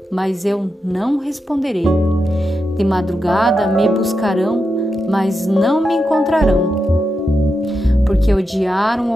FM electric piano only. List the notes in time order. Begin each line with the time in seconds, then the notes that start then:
1.84 E2 G#3 D4 F#4 C#5
3.28 C#5 E5
3.46 D5 F#5
3.57 E5 G#5
3.75 C#5 E5
3.84 A3 E4 F#4 C#5
5.56 C#5
5.85 G#5
6.14 A5
6.41 G#3 D4 F#4 C#5